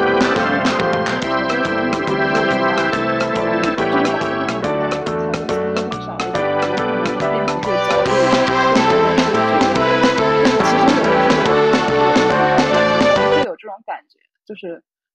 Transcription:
Already playing: E1 A2 C3 G3 A3 B3 E4 G4 C5
0.21 kick, snare, clap, closed hi-hat
0.25 A4
0.35 G1 G2 C3 F3 A3 F4 G4 C5, kick, snare
0.39 A3 C5
0.65 snare, clap
0.79 A1 A3 F4 G4 C5, kick, mid tom
0.93 floor tom
1.07 B1, clap
1.22 C2 C3 E3 G3 C4 E4 G4 C5, kick, closed hi-hat
1.49 E3 G3 C4, cross-stick, closed hi-hat
1.65 G1 G3 C4 E4 A4, kick, closed hi-hat
1.93 kick, cross-stick, closed hi-hat
2.07 D2 G3 C4 E4 G4 C5, kick, closed hi-hat
2.35 cross-stick, closed hi-hat
2.50 C2 G3 C4 E4 G4, kick, closed hi-hat
2.77 C#2, cross-stick, closed hi-hat
2.91 C2 C3 E3 A3 C4 E4 A4, kick, closed hi-hat
2.96 C5
3.20 cross-stick, closed hi-hat
3.35 B1 A3 C4 E4 D5, kick, closed hi-hat
3.64 kick, cross-stick, closed hi-hat
3.77 A1 A2 G3 A3 B3 C#4 E4 G4 C#5, kick, closed hi-hat
4.05 cross-stick, closed hi-hat
4.20 G1 A3 E4 G4 C#5, kick, closed hi-hat
4.49 B1, cross-stick, closed hi-hat
4.62 D2 D3 F#3 A3 D4 F#4 D5, kick, closed hi-hat
4.91 cross-stick, closed hi-hat
5.06 E2 A3 D4 F#4 A4, kick, closed hi-hat
5.34 kick, cross-stick, closed hi-hat
5.49 F#2 A3 D4 F#4 A4, kick, closed hi-hat
5.77 cross-stick, closed hi-hat
5.91 B1 F#5 D6, kick, closed hi-hat
6.19 A4 F#5, cross-stick, closed hi-hat
6.33 G1 G2 G3 B3 D4 G4 D5, kick, closed hi-hat
6.62 cross-stick, closed hi-hat
6.77 B1 B3 D4 G4 A4, kick, closed hi-hat
7.06 kick, cross-stick, closed hi-hat
7.20 D2 G3 B3 D4 G4 E5, kick, closed hi-hat
7.48 A5, cross-stick, closed hi-hat
7.63 B1 G4 B4 D5 B5, kick, closed hi-hat
7.91 C#2 B4 G5, cross-stick, closed hi-hat
8.05 C2 C3 G3 C4 E4 G4 C5, kick, crash
8.32 snare, ride
8.47 B1 C4 E4 G4 C5, kick, ride
8.75 C2 C4 E4 A4, snare, ride
8.90 E2 C4 E4 A4, kick, ride
9.18 snare, ride
9.33 A2 C4 E4 G4 A4, ride
9.61 G2, kick, snare, ride
9.75 C2 C3 A3 C4 E4 A4 B4, kick, ride
10.03 snare, ride
10.17 D2 C4 E4 A4, kick, ride
10.45 C2, snare, ride
10.59 A1 A2 E3 G3 A3 C#4 E4 G4 A4, kick, ride
10.88 A4, snare, ride
11.02 E2 G3 A3 C#4 E4 G4 A4 B4, ride
11.30 D#2, kick, snare, ride
11.45 D2 D3 A3 D4 E4 F#4 A4, kick, ride
11.51 F#4
11.73 snare, ride
11.87 C2 D4 F#4 A4, kick, ride
12.16 B1, snare, ride
12.30 D2 A3 D4 F#4 C5, kick, ride
12.58 A4, snare, ride
12.71 A1 D4 F#4 C5 D5, ride
13.01 G#1 D5, kick, snare, ride
13.15 G1 G2 B3 D4 G4 B4, kick, ride
13.31 D4 G4 B4

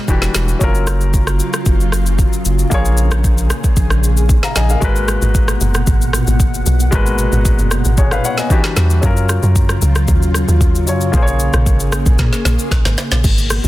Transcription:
Already playing: G#3 F#4 F#5
0.08 E1 D3 E3 G3 D4 F#4 G4, kick, shaker
0.22 snare, shaker
0.34 E1, snare, shaker
0.48 shaker
0.59 F#1 C#3 F#3 C#4 F4, kick, shaker
0.64 A#4
0.75 shaker
0.87 cross-stick, shaker
1.01 shaker
1.14 kick, shaker
1.27 cross-stick, shaker
1.40 shaker
1.53 cross-stick, shaker
1.66 F#1, kick, shaker
1.80 shaker
1.92 cross-stick, shaker
2.06 shaker
2.19 kick, shaker
2.33 shaker
2.45 F#1, shaker
2.59 shaker
2.70 A#1 A#2 A#3 F4 G#4, kick, shaker
2.74 C#5
2.85 shaker
2.97 shaker
3.11 cross-stick, shaker
3.24 kick, shaker
3.38 shaker
3.50 cross-stick, shaker
3.64 kick, shaker
3.76 A#1, kick, shaker
3.90 cross-stick, shaker
4.04 shaker
4.17 shaker
4.29 kick, shaker
4.43 F5 A#5, snare, shaker
4.56 A#1 D#5 G#5, snare, shaker
4.69 A#4 F5, shaker
4.80 G#1 B2 G#3 F#4 A#4 F#5, kick, shaker
4.85 B4
4.96 shaker
5.08 cross-stick, shaker
5.22 G#1, shaker
5.35 kick, shaker
5.48 cross-stick, shaker
5.61 F#1, shaker
5.75 cross-stick, shaker
5.87 G#1, kick, shaker
6.02 shaker
6.13 cross-stick, shaker
6.27 G#1, shaker
6.40 kick, shaker
6.54 shaker
6.66 B1, shaker
6.80 shaker
6.91 G#1 G#3 F#4 A#4, kick, shaker
6.95 B4
7.06 shaker
7.18 shaker
7.32 G#1, shaker
7.45 kick, shaker
7.59 F#1, shaker
7.71 cross-stick, shaker
7.85 G#1, shaker
7.97 G#4 C#5, kick, shaker
8.11 B4 F5, cross-stick, shaker
8.25 C#5 F#5, shaker
8.38 D#5 G#5, snare, shaker
8.50 D3 E3 G3 D4 F#4 G4, kick, shaker
8.64 snare, shaker
8.77 E2, snare, shaker
8.90 shaker
9.01 F#2 C#3 F#3 C#4 F4, kick, shaker
9.05 A#4
9.17 shaker
9.29 cross-stick, shaker
9.43 F#2, shaker
9.56 kick, shaker
9.69 cross-stick, shaker
9.82 C#2, shaker
9.95 cross-stick, shaker
10.08 D#2, kick, shaker
10.23 shaker
10.34 cross-stick, shaker
10.48 D#2, shaker
10.61 kick, shaker
10.75 shaker
10.87 F#2 F#3 C#4 F4 C#5, shaker
11.01 shaker
11.12 A#1 A#3 F4 G#4, kick, shaker
11.16 C5
11.22 C#5
11.27 shaker
11.40 shaker
11.53 A#1, cross-stick, shaker
11.66 kick, shaker
11.80 G#1, shaker
11.92 cross-stick, shaker
12.06 A#1, kick, shaker
12.19 A#2, kick, snare, shaker
12.33 snare, shaker
12.45 A#1, snare, shaker
12.59 shaker
12.71 A#1, kick, snare, shaker
12.85 G#1, snare, shaker
12.98 snare, shaker
13.11 A#1, snare, shaker
13.24 G#1 B2 A#3 F#4, kick, crash, shaker
13.38 shaker
13.50 cross-stick, open hi-hat, shaker
13.64 G#1, shaker

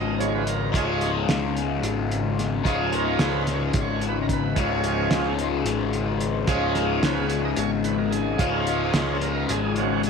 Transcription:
Already playing: G#1 C#2 G#2 C#3 G#3 F4 D#5
0.18 F3 G#3 C#4 C#5, closed hi-hat
0.35 B4
0.47 A#4, closed hi-hat
0.72 C#1 C#2 G#2 C#3 G#3 F4, kick, closed hi-hat
0.76 F3 G#3 C#4 G#4
1.01 closed hi-hat
1.29 C#2, snare, closed hi-hat
1.57 closed hi-hat
1.83 G#1, closed hi-hat
2.11 closed hi-hat
2.39 snare, closed hi-hat
2.64 C#1 C#2 G#2 C#3 F3 G#3 C#4 F4, kick, closed hi-hat
2.68 G#4
2.92 A#4, closed hi-hat
3.19 C#2, snare, closed hi-hat
3.24 B4
3.47 snare, closed hi-hat
3.54 C#5
3.67 D#5
3.73 G#1, kick, closed hi-hat
3.81 C#5
4.01 closed hi-hat
4.08 B4
4.22 A#4
4.29 kick, closed hi-hat
4.33 B4
4.55 C#1 C#2 G#2 C#3 F3 G#3 C#4 F4, kick, closed hi-hat
4.59 C#5
4.84 closed hi-hat
5.11 C#2, snare, closed hi-hat
5.39 closed hi-hat
5.65 G#1, closed hi-hat
5.93 closed hi-hat
6.20 closed hi-hat
6.47 C#1 C#2 G#2 C#3 F3 G#3 C#4 F4 G#4, kick, closed hi-hat
6.74 A#4, snare, closed hi-hat
7.02 C#2 B4, snare, closed hi-hat
7.29 C#5, closed hi-hat
7.45 D#5
7.56 G#1 C#5, closed hi-hat
7.84 B4, closed hi-hat
7.98 A#4
8.10 G#4, closed hi-hat
8.38 C#1 C#2 G#2 C#3 F3 G#3 C#4 F4, kick, closed hi-hat
8.67 closed hi-hat
8.94 C#2, snare, closed hi-hat
9.21 A#4, closed hi-hat
9.49 G#1 G#4, closed hi-hat
9.76 F3 G#3 C#4, closed hi-hat
9.80 F#4
10.03 closed hi-hat

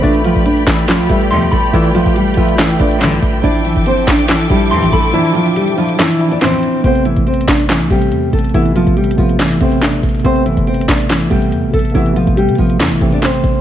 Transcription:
Already playing: D5 B5
0.02 A1 A3 D4 F4 G4 B4 D5 G5, closed hi-hat
0.14 closed hi-hat
0.24 F3 F4, closed hi-hat
0.36 A1, closed hi-hat
0.46 D4 D5, closed hi-hat
0.57 closed hi-hat
0.67 A1 E3 E4, snare, clap
0.78 closed hi-hat
0.88 F3 F4, snare, clap, closed hi-hat
1.00 C2, closed hi-hat
1.09 A1 G3 A3 F4 G4 B4 E5, closed hi-hat
1.21 closed hi-hat
1.31 D2 E2 B2 F3 C6, closed hi-hat
1.42 closed hi-hat
1.51 A1 A3 A4 B5, closed hi-hat
1.73 A1 E3 A3 E4 F4 B4 D5, closed hi-hat
1.85 closed hi-hat
1.94 F3 F4, closed hi-hat
2.06 A1, closed hi-hat
2.16 G3 G4, closed hi-hat
2.27 closed hi-hat
2.36 A1 F3 A3 F4 B4 E5, open hi-hat
2.48 closed hi-hat
2.58 E3 E4, snare, clap, closed hi-hat
2.70 closed hi-hat
2.79 A1 A3 D4 F4 B4 D5, closed hi-hat
2.91 closed hi-hat
3.01 B1 G2 D3 E3 E4, snare, clap, closed hi-hat
3.12 closed hi-hat
3.22 A1, closed hi-hat
3.42 A1 F3 D4 E4 A4 D5 E5 D6, closed hi-hat
3.55 closed hi-hat
3.65 E3 E4, closed hi-hat
3.76 G1, closed hi-hat
3.86 C4 C5, closed hi-hat
3.97 closed hi-hat
4.07 A1 D4 D5, snare, clap
4.19 closed hi-hat
4.29 E3 E4, snare, clap, closed hi-hat
4.40 closed hi-hat
4.50 A1 F3 G3 D4 E4 G4, closed hi-hat
4.61 closed hi-hat
4.71 A1 E2 F2 E3 C6, closed hi-hat
4.83 A1, closed hi-hat
4.93 A1 A3 A4 B5, closed hi-hat
5.13 E3 F3 D4 E4, closed hi-hat
5.25 closed hi-hat
5.35 F3 F4, closed hi-hat
5.46 closed hi-hat
5.56 G3 G4, closed hi-hat
5.68 closed hi-hat
5.77 F3 D4 E4 F4, open hi-hat
5.89 closed hi-hat
5.99 E3 E4, snare, clap, closed hi-hat
6.10 closed hi-hat
6.19 F3 D4 E4, closed hi-hat
6.31 D4 D5, closed hi-hat
6.41 A1 F2 E3 C4 C5, snare, clap, closed hi-hat
6.53 closed hi-hat
6.63 closed hi-hat
6.84 A1 C3 A3 B3 C4 C5, closed hi-hat
6.95 closed hi-hat
7.05 E3 E4, closed hi-hat
7.16 A1, closed hi-hat
7.27 C4 C5, closed hi-hat
7.34 closed hi-hat
7.41 closed hi-hat
7.48 A1 D4 D5, snare, clap
7.59 closed hi-hat
7.69 E3 E4, snare, clap, closed hi-hat
7.80 C2, closed hi-hat
7.90 A1 C3 G3 A3 C4 G4, closed hi-hat
8.02 closed hi-hat
8.12 E2, closed hi-hat
8.33 A1 A3 A4, closed hi-hat
8.39 closed hi-hat
8.44 closed hi-hat
8.49 closed hi-hat
8.54 A1 C3 E3 A3 B3 E4, closed hi-hat
8.65 closed hi-hat
8.76 F3 F4, closed hi-hat
8.87 A1, closed hi-hat
8.97 G3 G4, closed hi-hat
9.04 closed hi-hat
9.11 closed hi-hat
9.17 A1 C3 F3 A3 B3 F4, open hi-hat
9.29 closed hi-hat
9.39 E3 E4, snare, clap, closed hi-hat
9.51 closed hi-hat
9.60 A1 C3 A3 B3 C4 C5, closed hi-hat
9.72 closed hi-hat
9.82 D4 D5, snare, clap, closed hi-hat
10.03 A1, closed hi-hat
10.09 closed hi-hat
10.15 closed hi-hat
10.20 C3, closed hi-hat
10.24 A1 A3 B3 C4 C5, closed hi-hat
10.36 closed hi-hat
10.46 E3 E4, closed hi-hat
10.57 G1, closed hi-hat
10.67 C4 C5, closed hi-hat
10.74 closed hi-hat
10.81 closed hi-hat
10.88 A1 D4 D5, snare, clap
11.00 closed hi-hat
11.09 E3 E4, snare, clap, closed hi-hat
11.21 closed hi-hat
11.29 A1 C3 G3 A3 B3 G4, closed hi-hat
11.42 closed hi-hat
11.52 E2, closed hi-hat
11.64 A1
11.73 A1 A3 A4, closed hi-hat
11.79 closed hi-hat
11.85 closed hi-hat
11.90 closed hi-hat
11.94 A1 C3 E3 A3 B3 E4, closed hi-hat
12.06 closed hi-hat
12.16 F3 F4, closed hi-hat
12.27 A1, closed hi-hat
12.37 G3 G4, closed hi-hat
12.49 C3, closed hi-hat
12.58 A1 C3 F3 A3 B3 F4, open hi-hat
12.70 closed hi-hat
12.80 E2 E3 E4, snare, clap, closed hi-hat
12.91 A1, closed hi-hat
13.00 A1 C3 A3 C4, closed hi-hat
13.12 D4 D5, closed hi-hat
13.22 C4 C5, snare, clap, closed hi-hat
13.34 closed hi-hat
13.44 A1, closed hi-hat

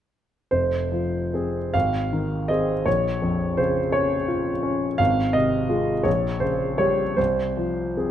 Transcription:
0.51 F1 C5
0.92 F3
1.34 C4 G#4
1.74 G#1 F5
2.13 D#3
2.48 C4 G#4 D#5
2.86 A#1 C#5
3.22 F2
3.57 C#3 C5
3.92 C#4 C#5
4.28 F4
4.63 C#4
4.98 G#1 F5
5.33 C3 D#5
5.69 G#3 F4
6.03 A#1 C#5
6.40 C#3 C5
6.78 G3 G4 C#5
7.17 C2 C5
7.57 F3
7.97 C4 G#4

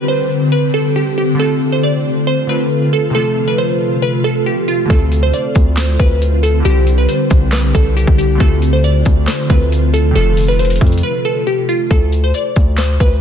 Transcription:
Already playing: D3 G3 C4 G4 C5
0.08 C5
0.52 B4
0.74 A4
0.96 G4
1.18 G4
1.35 D3 A3
1.39 C4 F4 A4
1.44 A4
1.72 C5
1.83 D5
2.27 C5
2.47 D3 A3 C4 F4 B4
2.52 A4
2.93 A4
3.10 C3 F3
3.15 C3 A3 F4 A4
3.20 A4
3.48 B4
3.58 C5
4.02 B4
4.24 A4
4.46 G4
4.68 F4
4.85 D3 A3
4.90 D2 D3 C4 F4 A4, kick, closed hi-hat
4.95 A4
5.12 closed hi-hat
5.23 C5
5.34 D5, closed hi-hat
5.55 D2, kick, closed hi-hat
5.77 C5, snare, clap, closed hi-hat
5.99 D2 B4, kick, closed hi-hat
6.22 closed hi-hat
6.43 A4, closed hi-hat
6.60 D3 G3
6.65 C2 C4 G4, closed hi-hat
6.70 C5
6.87 closed hi-hat
6.98 B4
7.09 C5, closed hi-hat
7.30 C2, kick, closed hi-hat
7.53 B4, snare, clap, closed hi-hat
7.75 C2 A4, kick, closed hi-hat
7.97 G4, closed hi-hat
8.07 C2, kick
8.18 G4, closed hi-hat
8.35 D3 A3
8.40 D2 C4 F4 A4, kick, closed hi-hat
8.45 A4
8.62 closed hi-hat
8.73 C5
8.84 D5, closed hi-hat
9.05 D2, kick, closed hi-hat
9.28 C5, snare, clap, closed hi-hat
9.47 D2 D3 A3 C4 F4 B4, kick, closed hi-hat
9.52 A4
9.72 closed hi-hat
9.94 A4, closed hi-hat
10.11 C3 F3
10.15 F1 C3 A3 F4 A4, closed hi-hat
10.21 A4
10.37 open hi-hat
10.48 B4
10.59 C5, closed hi-hat
10.65 closed hi-hat
10.70 closed hi-hat
10.76 closed hi-hat
10.81 F2, kick, closed hi-hat
10.87 closed hi-hat
10.92 closed hi-hat
10.98 closed hi-hat
11.03 B4
11.25 A4
11.47 G4
11.69 F4
11.91 D2 A4, kick, closed hi-hat
12.12 closed hi-hat
12.24 C5
12.34 D5, closed hi-hat
12.56 D2, kick, closed hi-hat
12.78 C5, snare, clap, closed hi-hat
13.00 D2 B4, kick, closed hi-hat

